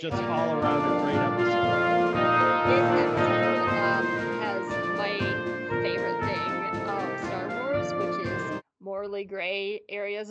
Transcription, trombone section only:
0, 0, Header, 1, 2, 480
1, 0, Start_track
1, 0, Key_signature, -2, "major"
1, 0, Tempo, 508044
1, 112, Time_signature, 2, 2, 24, 8
1, 8147, End_track
2, 0, Start_track
2, 0, Title_t, "Trombone section"
2, 0, Program_c, 0, 61
2, 96, Note_on_c, 0, 58, 107
2, 550, Note_off_c, 0, 58, 0
2, 572, Note_on_c, 0, 62, 100
2, 1027, Note_off_c, 0, 62, 0
2, 1049, Note_on_c, 0, 62, 108
2, 1162, Note_off_c, 0, 62, 0
2, 1287, Note_on_c, 0, 65, 127
2, 1981, Note_off_c, 0, 65, 0
2, 2015, Note_on_c, 0, 63, 127
2, 2705, Note_off_c, 0, 63, 0
2, 2733, Note_on_c, 0, 62, 124
2, 2845, Note_off_c, 0, 62, 0
2, 2977, Note_on_c, 0, 63, 127
2, 3666, Note_off_c, 0, 63, 0
2, 3961, Note_on_c, 0, 53, 60
2, 3964, Note_on_c, 0, 62, 61
2, 5838, Note_off_c, 0, 53, 0
2, 5839, Note_off_c, 0, 62, 0
2, 5876, Note_on_c, 0, 53, 66
2, 5886, Note_on_c, 0, 63, 64
2, 6839, Note_off_c, 0, 63, 0
2, 6843, Note_on_c, 0, 62, 65
2, 7756, Note_off_c, 0, 53, 0
2, 7760, Note_off_c, 0, 62, 0
2, 7788, Note_on_c, 0, 55, 61
2, 7793, Note_on_c, 0, 63, 67
2, 8147, Note_off_c, 0, 55, 0
2, 8147, Note_off_c, 0, 63, 0
2, 8147, End_track
0, 0, End_of_file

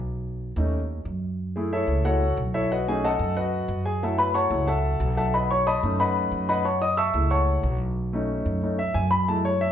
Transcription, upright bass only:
0, 0, Header, 1, 2, 480
1, 0, Start_track
1, 0, Tempo, 328947
1, 105, Time_signature, 4, 2, 24, 8
1, 14173, End_track
2, 0, Start_track
2, 0, Title_t, "Upright bass"
2, 0, Program_c, 0, 32
2, 0, Note_on_c, 0, 35, 89
2, 737, Note_off_c, 0, 35, 0
2, 819, Note_on_c, 0, 39, 98
2, 1492, Note_off_c, 0, 39, 0
2, 1535, Note_on_c, 0, 42, 88
2, 2660, Note_off_c, 0, 42, 0
2, 2729, Note_on_c, 0, 37, 92
2, 3408, Note_off_c, 0, 37, 0
2, 3462, Note_on_c, 0, 35, 94
2, 4584, Note_off_c, 0, 35, 0
2, 4658, Note_on_c, 0, 42, 92
2, 5333, Note_off_c, 0, 42, 0
2, 5372, Note_on_c, 0, 42, 96
2, 6499, Note_off_c, 0, 42, 0
2, 6572, Note_on_c, 0, 37, 93
2, 7250, Note_off_c, 0, 37, 0
2, 7296, Note_on_c, 0, 35, 96
2, 8420, Note_off_c, 0, 35, 0
2, 8505, Note_on_c, 0, 42, 94
2, 9176, Note_off_c, 0, 42, 0
2, 9215, Note_on_c, 0, 42, 92
2, 10339, Note_off_c, 0, 42, 0
2, 10413, Note_on_c, 0, 37, 89
2, 11089, Note_off_c, 0, 37, 0
2, 11136, Note_on_c, 0, 35, 90
2, 12259, Note_off_c, 0, 35, 0
2, 12337, Note_on_c, 0, 42, 88
2, 13011, Note_off_c, 0, 42, 0
2, 13056, Note_on_c, 0, 42, 92
2, 14173, Note_off_c, 0, 42, 0
2, 14173, End_track
0, 0, End_of_file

